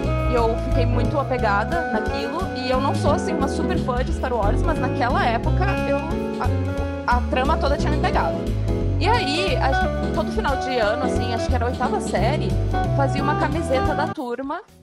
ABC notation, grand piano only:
X:1
M:3/4
L:1/8
Q:"Swing" 1/4=178
K:E
V:1 name="Grand piano"
z4 z [A,DGB] | z4 z [G,CFA] | z6 | [=G,=C=FA] [^F,B,E^G]2 [F,B,EB] z2 |
[K:Dlyd] z2 [E,A,DF]2 [E,A,DF] z | [F,B,EG]3 z3 | [CFGA]3 z3 | z [F,B,EG]3 [F,B,EG]2- |
[F,B,EG] [F,B,EG] z [F,B,EG] z2 | z4 z [F,B,EG] | z4 z [F,B,EG] | z4 [G,CFA] z |
[K:Clyd] [F,B,EA]3 [A,DGc] z2 | [F,B,EA] z2 [E,A,DG]3 |]